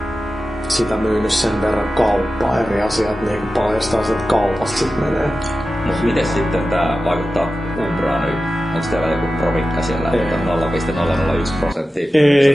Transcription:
0, 0, Header, 1, 2, 480
1, 0, Start_track
1, 0, Tempo, 1079137
1, 1115, Tempo, 1045296
1, 1116, Time_signature, 3, 2, 24, 8
1, 3035, Tempo, 1061947
1, 5311, End_track
2, 0, Start_track
2, 0, Title_t, "Pipe organ"
2, 0, Program_c, 0, 19
2, 0, Note_on_c, 0, 25, 66
2, 0, Note_on_c, 0, 37, 65
2, 0, Note_on_c, 0, 56, 53
2, 0, Note_on_c, 0, 61, 51
2, 0, Note_on_c, 0, 64, 57
2, 0, Note_on_c, 0, 68, 91
2, 138, Note_off_c, 0, 68, 0
2, 152, Note_on_c, 0, 66, 96
2, 625, Note_off_c, 0, 66, 0
2, 640, Note_on_c, 0, 71, 114
2, 1098, Note_off_c, 0, 25, 0
2, 1098, Note_off_c, 0, 37, 0
2, 1098, Note_off_c, 0, 56, 0
2, 1098, Note_off_c, 0, 61, 0
2, 1098, Note_off_c, 0, 64, 0
2, 1101, Note_off_c, 0, 71, 0
2, 1116, Note_on_c, 0, 24, 68
2, 1116, Note_on_c, 0, 56, 55
2, 1117, Note_on_c, 0, 36, 68
2, 1117, Note_on_c, 0, 66, 61
2, 1118, Note_on_c, 0, 63, 58
2, 1118, Note_on_c, 0, 69, 98
2, 1585, Note_off_c, 0, 69, 0
2, 1598, Note_on_c, 0, 68, 116
2, 2057, Note_off_c, 0, 24, 0
2, 2057, Note_off_c, 0, 36, 0
2, 2057, Note_off_c, 0, 56, 0
2, 2057, Note_off_c, 0, 66, 0
2, 2058, Note_off_c, 0, 63, 0
2, 2060, Note_off_c, 0, 68, 0
2, 2072, Note_on_c, 0, 56, 72
2, 2073, Note_on_c, 0, 61, 70
2, 2073, Note_on_c, 0, 66, 109
2, 2074, Note_on_c, 0, 25, 82
2, 2074, Note_on_c, 0, 64, 65
2, 2075, Note_on_c, 0, 37, 86
2, 2277, Note_off_c, 0, 66, 0
2, 2538, Note_off_c, 0, 56, 0
2, 2539, Note_off_c, 0, 25, 0
2, 2539, Note_off_c, 0, 37, 0
2, 2539, Note_off_c, 0, 61, 0
2, 2539, Note_off_c, 0, 64, 0
2, 2553, Note_on_c, 0, 32, 78
2, 2554, Note_on_c, 0, 44, 71
2, 2554, Note_on_c, 0, 52, 65
2, 2554, Note_on_c, 0, 62, 68
2, 2554, Note_on_c, 0, 73, 127
2, 2555, Note_on_c, 0, 64, 62
2, 3022, Note_off_c, 0, 73, 0
2, 3037, Note_on_c, 0, 71, 91
2, 3507, Note_off_c, 0, 32, 0
2, 3508, Note_off_c, 0, 44, 0
2, 3508, Note_off_c, 0, 52, 0
2, 3508, Note_off_c, 0, 62, 0
2, 3508, Note_off_c, 0, 64, 0
2, 3511, Note_off_c, 0, 71, 0
2, 3524, Note_on_c, 0, 76, 127
2, 3525, Note_on_c, 0, 33, 83
2, 3525, Note_on_c, 0, 45, 83
2, 3525, Note_on_c, 0, 52, 75
2, 3525, Note_on_c, 0, 64, 72
2, 3526, Note_on_c, 0, 61, 71
2, 3986, Note_off_c, 0, 76, 0
2, 3987, Note_off_c, 0, 33, 0
2, 3987, Note_off_c, 0, 45, 0
2, 3987, Note_off_c, 0, 52, 0
2, 3987, Note_off_c, 0, 61, 0
2, 3987, Note_off_c, 0, 64, 0
2, 3999, Note_on_c, 0, 78, 127
2, 4000, Note_on_c, 0, 44, 81
2, 4000, Note_on_c, 0, 59, 70
2, 4001, Note_on_c, 0, 52, 61
2, 4002, Note_on_c, 0, 32, 75
2, 4002, Note_on_c, 0, 64, 64
2, 4459, Note_off_c, 0, 78, 0
2, 4474, Note_on_c, 0, 76, 106
2, 4937, Note_off_c, 0, 44, 0
2, 4937, Note_off_c, 0, 59, 0
2, 4938, Note_off_c, 0, 32, 0
2, 4938, Note_off_c, 0, 52, 0
2, 4938, Note_off_c, 0, 64, 0
2, 4941, Note_off_c, 0, 76, 0
2, 4954, Note_on_c, 0, 42, 78
2, 4954, Note_on_c, 0, 54, 65
2, 4955, Note_on_c, 0, 30, 82
2, 4955, Note_on_c, 0, 57, 61
2, 4955, Note_on_c, 0, 61, 63
2, 4955, Note_on_c, 0, 81, 127
2, 5161, Note_off_c, 0, 81, 0
2, 5195, Note_on_c, 0, 78, 112
2, 5311, Note_off_c, 0, 30, 0
2, 5311, Note_off_c, 0, 42, 0
2, 5311, Note_off_c, 0, 54, 0
2, 5311, Note_off_c, 0, 57, 0
2, 5311, Note_off_c, 0, 61, 0
2, 5311, Note_off_c, 0, 78, 0
2, 5311, End_track
0, 0, End_of_file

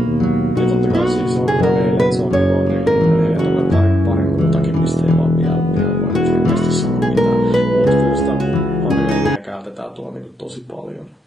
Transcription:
0, 0, Header, 1, 4, 480
1, 0, Start_track
1, 0, Key_signature, 5, "major"
1, 0, Tempo, 693642
1, 1590, Time_signature, 4, 2, 24, 8
1, 6475, End_track
2, 0, Start_track
2, 0, Title_t, "Nylon-string guitar"
2, 0, Program_c, 0, 24
2, 394, Note_on_c, 0, 66, 75
2, 639, Note_off_c, 0, 66, 0
2, 654, Note_on_c, 0, 66, 82
2, 1023, Note_on_c, 0, 68, 85
2, 1025, Note_off_c, 0, 66, 0
2, 1123, Note_off_c, 0, 68, 0
2, 1130, Note_on_c, 0, 70, 87
2, 1344, Note_off_c, 0, 70, 0
2, 1381, Note_on_c, 0, 71, 89
2, 1442, Note_off_c, 0, 71, 0
2, 1614, Note_on_c, 0, 73, 90
2, 1983, Note_off_c, 0, 73, 0
2, 1985, Note_on_c, 0, 70, 93
2, 2298, Note_off_c, 0, 70, 0
2, 2346, Note_on_c, 0, 66, 86
2, 2571, Note_off_c, 0, 66, 0
2, 2574, Note_on_c, 0, 64, 75
2, 3255, Note_off_c, 0, 64, 0
2, 4256, Note_on_c, 0, 66, 86
2, 4483, Note_off_c, 0, 66, 0
2, 4491, Note_on_c, 0, 66, 85
2, 4858, Note_on_c, 0, 68, 88
2, 4863, Note_off_c, 0, 66, 0
2, 4892, Note_off_c, 0, 68, 0
2, 4964, Note_on_c, 0, 70, 93
2, 5204, Note_off_c, 0, 70, 0
2, 5216, Note_on_c, 0, 71, 98
2, 5427, Note_off_c, 0, 71, 0
2, 5445, Note_on_c, 0, 68, 91
2, 5813, Note_on_c, 0, 66, 86
2, 5820, Note_off_c, 0, 68, 0
2, 6161, Note_on_c, 0, 68, 87
2, 6165, Note_off_c, 0, 66, 0
2, 6379, Note_off_c, 0, 68, 0
2, 6404, Note_on_c, 0, 68, 76
2, 6475, Note_off_c, 0, 68, 0
2, 6475, End_track
3, 0, Start_track
3, 0, Title_t, "Steel-string acoustic guitar"
3, 0, Program_c, 1, 25
3, 0, Note_on_c, 1, 47, 72
3, 0, Note_on_c, 1, 58, 51
3, 139, Note_on_c, 1, 54, 64
3, 382, Note_on_c, 1, 63, 55
3, 615, Note_off_c, 1, 47, 0
3, 623, Note_on_c, 1, 47, 77
3, 1100, Note_off_c, 1, 54, 0
3, 1103, Note_on_c, 1, 54, 62
3, 1587, Note_off_c, 1, 47, 0
3, 1594, Note_on_c, 1, 42, 74
3, 1639, Note_off_c, 1, 63, 0
3, 1839, Note_off_c, 1, 58, 0
3, 1842, Note_on_c, 1, 58, 51
3, 2076, Note_off_c, 1, 54, 0
3, 2079, Note_on_c, 1, 52, 64
3, 2318, Note_on_c, 1, 61, 57
3, 2553, Note_off_c, 1, 42, 0
3, 2559, Note_on_c, 1, 42, 75
3, 3030, Note_off_c, 1, 52, 0
3, 3033, Note_on_c, 1, 52, 68
3, 3279, Note_off_c, 1, 52, 0
3, 3279, Note_on_c, 1, 52, 74
3, 3327, Note_off_c, 1, 61, 0
3, 3328, Note_off_c, 1, 42, 0
3, 3329, Note_off_c, 1, 58, 0
3, 3512, Note_off_c, 1, 52, 0
3, 3515, Note_on_c, 1, 52, 74
3, 3759, Note_on_c, 1, 59, 53
3, 3988, Note_on_c, 1, 56, 68
3, 4221, Note_on_c, 1, 64, 56
3, 4461, Note_off_c, 1, 52, 0
3, 4463, Note_on_c, 1, 52, 76
3, 4944, Note_off_c, 1, 56, 0
3, 4946, Note_on_c, 1, 56, 64
3, 5420, Note_off_c, 1, 52, 0
3, 5423, Note_on_c, 1, 49, 73
3, 5487, Note_off_c, 1, 59, 0
3, 5659, Note_on_c, 1, 61, 57
3, 5899, Note_off_c, 1, 56, 0
3, 5902, Note_on_c, 1, 52, 65
3, 6147, Note_off_c, 1, 61, 0
3, 6153, Note_off_c, 1, 64, 0
3, 6156, Note_on_c, 1, 61, 55
3, 6287, Note_off_c, 1, 61, 0
3, 6287, Note_on_c, 1, 63, 49
3, 6386, Note_off_c, 1, 49, 0
3, 6394, Note_on_c, 1, 49, 81
3, 6475, Note_off_c, 1, 49, 0
3, 6475, Note_off_c, 1, 52, 0
3, 6475, Note_off_c, 1, 63, 0
3, 6475, End_track
4, 0, Start_track
4, 0, Title_t, "Tuba"
4, 0, Program_c, 2, 58
4, 44, Note_on_c, 2, 39, 72
4, 363, Note_off_c, 2, 39, 0
4, 389, Note_on_c, 2, 35, 85
4, 842, Note_off_c, 2, 35, 0
4, 870, Note_on_c, 2, 30, 84
4, 1562, Note_off_c, 2, 30, 0
4, 1591, Note_on_c, 2, 30, 85
4, 1935, Note_off_c, 2, 30, 0
4, 1970, Note_on_c, 2, 32, 77
4, 2287, Note_off_c, 2, 32, 0
4, 2315, Note_on_c, 2, 30, 90
4, 2589, Note_off_c, 2, 30, 0
4, 2796, Note_on_c, 2, 37, 78
4, 3246, Note_off_c, 2, 37, 0
4, 3278, Note_on_c, 2, 28, 88
4, 3859, Note_off_c, 2, 28, 0
4, 3889, Note_on_c, 2, 30, 74
4, 4206, Note_off_c, 2, 30, 0
4, 4236, Note_on_c, 2, 28, 90
4, 4686, Note_off_c, 2, 28, 0
4, 4718, Note_on_c, 2, 35, 82
4, 5406, Note_off_c, 2, 35, 0
4, 5438, Note_on_c, 2, 37, 90
4, 5778, Note_off_c, 2, 37, 0
4, 5808, Note_on_c, 2, 37, 73
4, 6125, Note_off_c, 2, 37, 0
4, 6155, Note_on_c, 2, 37, 100
4, 6428, Note_off_c, 2, 37, 0
4, 6475, End_track
0, 0, End_of_file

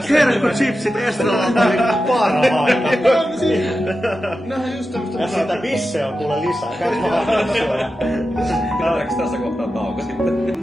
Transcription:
0, 0, Header, 1, 2, 480
1, 0, Start_track
1, 0, Tempo, 707547
1, 826, Time_signature, 6, 3, 24, 8
1, 826, Tempo, 730816
1, 2266, Tempo, 773196
1, 4666, Tempo, 723764
1, 6835, End_track
2, 0, Start_track
2, 0, Title_t, "Grand piano"
2, 0, Program_c, 0, 0
2, 0, Control_c, 0, 64, 127
2, 0, Note_on_c, 0, 44, 48
2, 0, Note_on_c, 0, 56, 34
2, 0, Note_on_c, 0, 64, 39
2, 0, Note_on_c, 0, 73, 57
2, 0, Note_on_c, 0, 75, 71
2, 0, Note_on_c, 0, 76, 53
2, 113, Note_on_c, 0, 49, 37
2, 335, Note_off_c, 0, 56, 0
2, 345, Note_on_c, 0, 56, 44
2, 347, Note_off_c, 0, 76, 0
2, 347, Note_on_c, 0, 76, 51
2, 554, Note_off_c, 0, 73, 0
2, 561, Note_off_c, 0, 64, 0
2, 569, Note_off_c, 0, 76, 0
2, 582, Note_on_c, 0, 80, 49
2, 798, Note_off_c, 0, 44, 0
2, 808, Note_off_c, 0, 80, 0
2, 809, Note_off_c, 0, 49, 0
2, 812, Note_off_c, 0, 56, 0
2, 812, Note_on_c, 0, 71, 69
2, 823, Note_on_c, 0, 47, 53
2, 834, Note_on_c, 0, 63, 48
2, 835, Control_c, 0, 64, 0
2, 842, Note_off_c, 0, 75, 0
2, 933, Control_c, 0, 64, 127
2, 1058, Note_on_c, 0, 75, 78
2, 1061, Note_on_c, 0, 54, 44
2, 1063, Note_off_c, 0, 71, 0
2, 1171, Note_off_c, 0, 75, 0
2, 1171, Note_on_c, 0, 76, 69
2, 1287, Note_off_c, 0, 76, 0
2, 1287, Note_on_c, 0, 80, 74
2, 1517, Note_off_c, 0, 80, 0
2, 1518, Note_off_c, 0, 63, 0
2, 1536, Note_on_c, 0, 78, 73
2, 1546, Note_on_c, 0, 59, 42
2, 1781, Note_off_c, 0, 54, 0
2, 1791, Note_on_c, 0, 54, 42
2, 2027, Note_on_c, 0, 76, 72
2, 2036, Note_off_c, 0, 78, 0
2, 2238, Note_off_c, 0, 47, 0
2, 2253, Note_on_c, 0, 75, 61
2, 2265, Note_on_c, 0, 66, 49
2, 2270, Note_on_c, 0, 42, 46
2, 2274, Note_off_c, 0, 76, 0
2, 2474, Note_off_c, 0, 59, 0
2, 2495, Note_off_c, 0, 54, 0
2, 2504, Note_on_c, 0, 54, 37
2, 2979, Note_on_c, 0, 59, 36
2, 3185, Note_off_c, 0, 75, 0
2, 3191, Note_off_c, 0, 66, 0
2, 3214, Note_off_c, 0, 54, 0
2, 3223, Note_on_c, 0, 54, 33
2, 3223, Note_on_c, 0, 80, 41
2, 3333, Note_off_c, 0, 80, 0
2, 3343, Note_on_c, 0, 78, 43
2, 3453, Note_off_c, 0, 78, 0
2, 3468, Note_on_c, 0, 75, 40
2, 3679, Note_off_c, 0, 42, 0
2, 3683, Note_off_c, 0, 59, 0
2, 3690, Note_off_c, 0, 75, 0
2, 3691, Note_off_c, 0, 54, 0
2, 3704, Note_on_c, 0, 44, 38
2, 3705, Note_on_c, 0, 75, 59
2, 3707, Note_on_c, 0, 71, 35
2, 3709, Control_c, 0, 64, 0
2, 3821, Control_c, 0, 64, 127
2, 3941, Note_on_c, 0, 78, 55
2, 3948, Note_on_c, 0, 51, 33
2, 3953, Note_off_c, 0, 75, 0
2, 4059, Note_on_c, 0, 80, 62
2, 4068, Note_off_c, 0, 78, 0
2, 4161, Note_on_c, 0, 83, 71
2, 4187, Note_off_c, 0, 80, 0
2, 4406, Note_off_c, 0, 71, 0
2, 4418, Note_on_c, 0, 82, 61
2, 4423, Note_off_c, 0, 83, 0
2, 4429, Note_on_c, 0, 59, 38
2, 4645, Note_off_c, 0, 82, 0
2, 4663, Note_on_c, 0, 63, 37
2, 4892, Note_off_c, 0, 51, 0
2, 5134, Note_off_c, 0, 44, 0
2, 5136, Note_on_c, 0, 75, 60
2, 5153, Note_on_c, 0, 71, 45
2, 5155, Note_on_c, 0, 39, 49
2, 5374, Note_off_c, 0, 59, 0
2, 5385, Note_on_c, 0, 78, 70
2, 5393, Note_on_c, 0, 51, 38
2, 5396, Note_off_c, 0, 75, 0
2, 5493, Note_on_c, 0, 80, 69
2, 5516, Note_off_c, 0, 78, 0
2, 5611, Note_off_c, 0, 63, 0
2, 5618, Note_on_c, 0, 83, 76
2, 5630, Note_off_c, 0, 80, 0
2, 5850, Note_off_c, 0, 71, 0
2, 5863, Note_on_c, 0, 80, 65
2, 5877, Note_off_c, 0, 83, 0
2, 5880, Note_on_c, 0, 59, 43
2, 6093, Note_off_c, 0, 80, 0
2, 6123, Note_on_c, 0, 63, 42
2, 6327, Note_off_c, 0, 51, 0
2, 6565, Note_off_c, 0, 39, 0
2, 6572, Note_off_c, 0, 59, 0
2, 6581, Note_off_c, 0, 63, 0
2, 6591, Note_on_c, 0, 39, 58
2, 6602, Control_c, 0, 64, 0
2, 6602, Note_on_c, 0, 73, 80
2, 6604, Note_on_c, 0, 66, 57
2, 6701, Control_c, 0, 64, 127
2, 6835, Note_off_c, 0, 39, 0
2, 6835, Note_off_c, 0, 66, 0
2, 6835, Note_off_c, 0, 73, 0
2, 6835, End_track
0, 0, End_of_file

